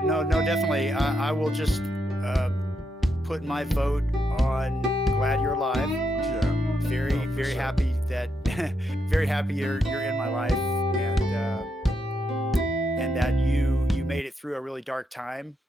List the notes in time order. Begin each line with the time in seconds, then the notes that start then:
Already playing: F#2 E3 G4
0.03 F#4
0.32 G2 B2 E4, kick
0.76 D4
0.99 A2 E3 D4, kick
1.46 D4
1.68 E2 G2 G3, kick
2.10 G3
2.35 F#2 E3 G3, kick
2.78 muted upright bass stroke
3.02 E2 B2, kick
3.47 D4
3.70 A1 E3, kick
4.14 G4
4.38 B1 E2, kick
4.84 G4
5.07 G#1 E3, kick
5.50 muted upright bass stroke
5.74 G1 B2 D#4, kick
5.95 E4
6.18 D4
6.42 A1 E3 D4, kick
6.63 D#4
6.76 D4
6.85 D4
7.09 B1 E2 G3, kick
7.55 G3
7.78 D2 E3, kick
8.45 F#2 B2, kick
8.89 D4
9.13 G2 E3, kick
9.62 D4
9.81 A2, kick
9.85 E4
10.25 C4
10.49 F#2 E3 G4, kick
10.94 G4
11.17 E2 G2 A4, kick
11.60 muted upright bass stroke
11.85 A2 E3 G4, kick
12.29 C4
12.54 E2 A2 E4, kick
12.97 C4
13.22 C2 E3 C4, kick
13.90 E2, kick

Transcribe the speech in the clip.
No, no, definitely. I, I will just uh, put my vote on Glad You're Alive. Yeah. Very, no, very sure. happy that, very happy you're you're in my life, and uh, and that you you made it through a really dark time.